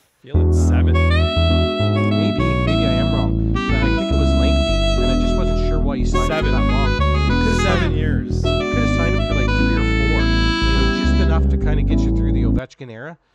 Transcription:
0.34 E2 G#3 B3 D4 F#4
0.94 C#5
1.10 E5
1.36 E2
1.49 E2 G#3 B3 D4 F#4
1.80 G#2
1.98 C#5
2.11 E5
2.38 B1 C#5
2.66 A1 G3 B3 C#4 E4 E5
3.55 G4
3.68 A1 A4
3.81 A1 G3 B3 C#4 E4 B4
4.00 E5
4.10 C#2 E5
4.68 G1
4.96 E1 G#3 B3 D4 F#4
5.99 E1
6.12 E1 G#3 B3 D4 F#4 C#5
6.30 G#4
6.41 G#1 B4
6.59 C#5
6.71 G#4
6.86 B4
6.99 D2 C#5
7.16 G#4
7.27 E1 G#3 B3 D4 F#4 B4
7.58 G#4
8.30 E1
8.43 E1 G#3 B3 D4 F#4 E5
8.61 D5
8.72 G#1
9.18 E5
9.30 G#1 D5
9.48 B4
9.58 A1 G3 B3 C#4 E4
9.78 A4
10.20 E4
10.62 A1
10.74 A1 G3 B3 C#4 G4
11.04 C#2
11.62 G1
11.90 A1 G3 B3 C#4 E4

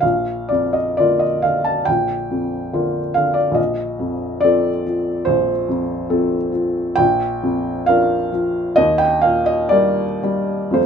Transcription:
0.00 A#1 F5
0.49 F2 D5
0.73 D#5
0.97 D3 A#3 F4 D5
1.19 D#5
1.42 D3 F5
1.65 A5
1.85 A#1 G5
2.31 F2
2.73 D3 A#3 F4
3.14 D3 F5
3.34 D5
3.51 A#1 D#5
3.99 F2
4.41 F3 C4 A4 D5
4.87 F3
5.25 A#1 C5
5.69 F2
6.10 F3 C4 A4
6.52 F3
6.96 A#1 G5
7.43 F2
7.86 F3 D4 A#4 F5
8.32 F3
8.76 D#2 D#5
8.98 G5
9.22 A#2 F5
9.46 D#5
9.69 G3 A#3 A#4 D5
10.23 G3
10.71 F2 F3 A3 C5
10.75 F4

